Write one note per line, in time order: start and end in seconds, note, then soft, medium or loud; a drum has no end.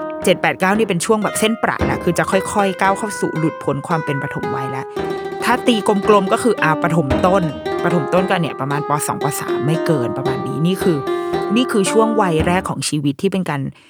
0.00 1.25 D#4 medium
0.00 0.48 F4 medium
0.22 frame drum medium
0.75 frame drum medium
1.22 2.11 F5 medium
1.27 2.22 D#5 medium
1.79 2.38 C5 medium
1.79 frame drum medium
2.32 2.65 B4 medium
2.59 2.90 C5 medium
2.84 3.90 B4 medium
2.84 frame drum medium
3.36 3.97 C5 medium
3.91 5.00 B4 medium
4.43 5.02 G#4 medium
4.96 5.04 G4 medium
4.96 frame drum medium
5.04 5.10 G4 medium
5.10 5.17 G4 medium
5.17 5.24 G4 medium
5.25 5.31 G4 medium
5.32 5.40 G4 medium
5.40 5.47 G4 medium
5.47 5.57 G4 soft
5.52 frame drum medium
5.57 5.65 G4 medium
5.66 5.72 G4 medium
5.72 5.80 G4 medium
5.80 5.88 G4 soft
5.88 5.96 G4 medium
5.96 6.02 G4 medium
6.03 6.11 G4 medium
6.03 frame drum medium
6.11 6.17 G4 medium
6.18 6.26 G4 medium
6.27 6.34 G4 medium
6.34 7.60 G4 medium
6.58 7.17 D4 medium
7.10 7.18 D#4 medium
7.10 frame drum medium
7.19 7.25 D#4 medium
7.26 7.34 D#4 medium
7.34 7.42 D#4 medium
7.42 7.48 D#4 medium
7.49 8.93 D#4 medium
7.66 7.78 G4 medium
7.72 9.06 F4 medium
7.79 7.96 G4 medium
7.90 8.23 G#4 medium
8.17 8.76 G4 medium
8.17 frame drum medium
8.70 9.27 G#4 medium
9.21 10.25 G4 medium
9.48 10.83 F4 medium
9.74 11.18 D#4 medium
10.25 10.81 G4 medium
10.25 frame drum medium
10.81 11.33 G4 medium
10.81 frame drum medium
11.07 12.41 F4 medium
11.33 12.59 G4 medium
11.33 frame drum medium
11.86 12.68 D4 medium
12.40 frame drum medium